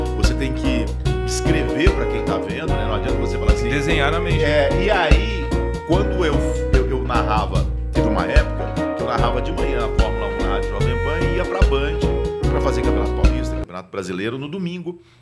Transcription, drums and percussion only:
0.06 closed hi-hat
0.23 kick, cross-stick, closed hi-hat
0.65 closed hi-hat
0.87 closed hi-hat
1.05 closed hi-hat, low conga
1.46 closed hi-hat, low conga
1.69 closed hi-hat
1.87 kick, cross-stick, closed hi-hat
2.27 closed hi-hat, high conga
2.49 closed hi-hat, high conga
2.68 closed hi-hat, low conga
3.08 closed hi-hat
3.31 closed hi-hat
3.49 kick, cross-stick, closed hi-hat
3.90 closed hi-hat
4.13 closed hi-hat
4.30 closed hi-hat, low conga
4.71 closed hi-hat, low conga
4.93 closed hi-hat
5.11 kick, cross-stick, closed hi-hat
5.51 closed hi-hat, high conga
5.74 closed hi-hat, high conga
5.92 closed hi-hat, low conga
6.33 closed hi-hat, low conga
6.55 closed hi-hat
6.73 kick, cross-stick, closed hi-hat
7.13 closed hi-hat, high conga
7.37 closed hi-hat, high conga
7.55 closed hi-hat, high conga, low conga
7.95 closed hi-hat, low conga
8.18 closed hi-hat, high conga
8.36 kick, cross-stick, closed hi-hat
8.76 closed hi-hat, high conga
8.99 closed hi-hat, high conga
9.18 closed hi-hat, low conga
9.58 closed hi-hat
9.80 closed hi-hat
9.99 kick, cross-stick, closed hi-hat
10.40 closed hi-hat
10.63 closed hi-hat
10.80 closed hi-hat, low conga
11.21 closed hi-hat, low conga
11.44 closed hi-hat
11.62 kick, cross-stick, closed hi-hat
12.02 closed hi-hat, high conga
12.25 closed hi-hat, high conga
12.43 closed hi-hat, low conga
12.83 closed hi-hat
13.06 closed hi-hat
13.24 kick, cross-stick, closed hi-hat

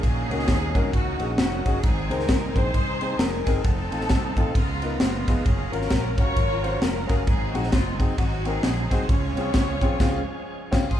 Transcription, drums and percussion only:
0.03 kick, ride
0.31 ride
0.39 snare
0.48 kick, snare, ride
0.75 kick, ride
0.93 kick, ride
1.20 ride
1.38 snare, ride
1.66 kick, ride
1.83 kick, ride
2.11 ride
2.20 snare
2.29 kick, snare, ride
2.56 kick, ride
2.74 kick, ride
3.01 ride
3.19 snare, ride
3.46 kick, snare, ride
3.64 kick, ride
3.92 ride
4.01 snare
4.09 kick, snare, ride
4.37 kick, ride
4.55 kick, ride
4.82 ride
5.00 snare, ride
5.27 kick, snare, ride
5.46 kick, ride
5.73 ride
5.82 snare
5.90 kick, snare, ride
6.18 kick, ride
6.37 kick, ride
6.64 ride
6.82 snare, ride
7.09 kick, snare, ride
7.27 kick, ride
7.55 ride
7.63 snare
7.72 kick, snare, ride
8.00 kick, ride
8.18 kick, ride
8.45 ride
8.63 snare, ride
8.91 kick, snare, ride
9.09 kick, ride
9.37 ride
9.54 kick, snare, ride
9.81 kick, ride
10.00 kick, snare, crash
10.73 kick, snare, crash
10.91 kick, crash

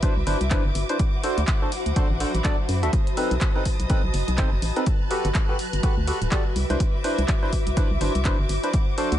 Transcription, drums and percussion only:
0.03 kick, closed hi-hat
0.27 open hi-hat
0.41 closed hi-hat
0.51 kick, clap, closed hi-hat
0.75 open hi-hat
0.89 closed hi-hat
0.99 kick, closed hi-hat
1.24 open hi-hat
1.38 closed hi-hat
1.47 kick, clap, closed hi-hat
1.72 open hi-hat
1.86 closed hi-hat
1.96 kick, closed hi-hat
2.20 open hi-hat
2.35 closed hi-hat
2.44 kick, clap, closed hi-hat
2.69 open hi-hat
2.83 closed hi-hat
2.93 kick, closed hi-hat
3.07 closed hi-hat
3.17 open hi-hat
3.31 closed hi-hat
3.41 kick, clap, closed hi-hat
3.65 kick, open hi-hat
3.80 closed hi-hat
3.90 kick, closed hi-hat
4.14 open hi-hat
4.28 closed hi-hat
4.38 kick, clap, closed hi-hat
4.62 open hi-hat
4.76 closed hi-hat
4.86 kick, closed hi-hat
5.11 open hi-hat
5.25 closed hi-hat
5.35 kick, clap, closed hi-hat
5.59 open hi-hat
5.73 closed hi-hat
5.83 kick, closed hi-hat
6.07 open hi-hat
6.22 closed hi-hat
6.31 kick, clap, closed hi-hat
6.56 open hi-hat
6.70 closed hi-hat
6.80 kick, closed hi-hat
7.04 open hi-hat
7.18 closed hi-hat
7.28 kick, clap, closed hi-hat
7.53 kick, open hi-hat
7.67 closed hi-hat
7.77 kick, closed hi-hat
8.01 open hi-hat
8.15 closed hi-hat
8.25 kick, clap, closed hi-hat
8.49 open hi-hat
8.63 closed hi-hat
8.73 kick, closed hi-hat
8.98 open hi-hat
9.12 closed hi-hat

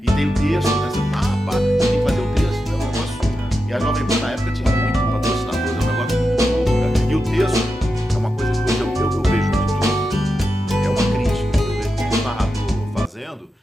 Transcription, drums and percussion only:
0.08 kick, shaker
0.36 kick, shaker
0.64 snare, shaker
0.93 shaker
1.22 kick, shaker
1.51 shaker
1.80 snare, shaker
2.08 kick, shaker
2.37 kick, shaker
2.66 shaker
2.81 shaker
2.93 snare, shaker
3.23 kick, shaker
3.51 kick, shaker
3.80 shaker
3.95 shaker
4.09 snare, shaker
4.37 shaker
4.66 kick, shaker
4.94 kick, shaker
5.23 snare, shaker
5.52 shaker
5.66 snare, shaker
5.81 kick, shaker
6.09 shaker
6.38 snare, shaker
6.66 kick, shaker
6.95 kick, shaker
7.25 shaker
7.53 snare, shaker
7.81 kick, shaker
7.96 snare, shaker
8.10 kick, shaker
8.39 shaker
8.54 shaker
8.67 snare, shaker
8.95 shaker
9.11 shaker
9.25 kick, shaker
9.53 kick, shaker
9.68 shaker
9.81 snare, shaker
10.10 shaker
10.25 shaker
10.39 kick, shaker
10.68 shaker
10.83 shaker
10.96 snare, shaker
11.25 kick, shaker
11.54 kick, shaker
11.82 shaker
11.97 shaker
12.11 snare, shaker
12.40 kick, shaker
12.54 snare, shaker
12.68 kick, shaker
12.97 shaker

